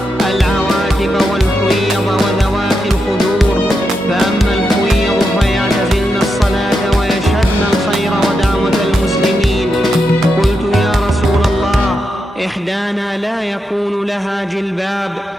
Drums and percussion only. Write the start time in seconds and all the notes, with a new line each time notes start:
0.20 snare, clap, closed hi-hat, tambourine
0.40 kick, closed hi-hat, tambourine
0.69 snare, closed hi-hat, tambourine
0.90 kick, clap, closed hi-hat, tambourine
1.20 snare, closed hi-hat, tambourine
1.41 kick, closed hi-hat, tambourine
1.70 snare, closed hi-hat, tambourine
1.91 clap, closed hi-hat, tambourine
2.19 snare, clap, closed hi-hat, tambourine
2.40 kick, closed hi-hat, tambourine
2.70 snare, closed hi-hat, tambourine
2.91 kick, clap, closed hi-hat, tambourine
3.20 snare, closed hi-hat, tambourine
3.41 kick, closed hi-hat, tambourine
3.70 snare, closed hi-hat, tambourine
3.90 clap, closed hi-hat, tambourine
4.20 snare, clap, closed hi-hat, tambourine
4.41 kick, closed hi-hat, tambourine
4.70 snare, closed hi-hat, tambourine
4.91 kick, clap, closed hi-hat, tambourine
5.21 snare, closed hi-hat, tambourine
5.41 kick, closed hi-hat, tambourine
5.71 snare, closed hi-hat, tambourine
5.92 kick, clap, closed hi-hat, tambourine
6.21 snare, clap, closed hi-hat, tambourine
6.42 kick, closed hi-hat, tambourine
6.72 snare, closed hi-hat, tambourine
6.92 kick, snare, clap, tambourine
7.10 snare
7.24 floor tom, tambourine
7.43 kick, crash, tambourine
7.73 snare, closed hi-hat, tambourine
7.94 clap, closed hi-hat, tambourine
8.23 snare, clap, closed hi-hat, tambourine
8.43 kick, closed hi-hat, tambourine
8.73 snare, closed hi-hat, tambourine
8.94 kick, clap, closed hi-hat, tambourine
9.23 snare, closed hi-hat, tambourine
9.44 kick, snare, tambourine
9.73 tambourine
9.84 snare
9.94 clap, high tom, tambourine
10.09 high tom
10.23 clap, high tom, tambourine
10.44 kick, tambourine
10.74 mid tom, tambourine
10.94 kick, clap, tambourine
11.09 floor tom
11.24 floor tom, tambourine
11.34 floor tom
11.44 kick, snare, clap
11.74 kick, clap, crash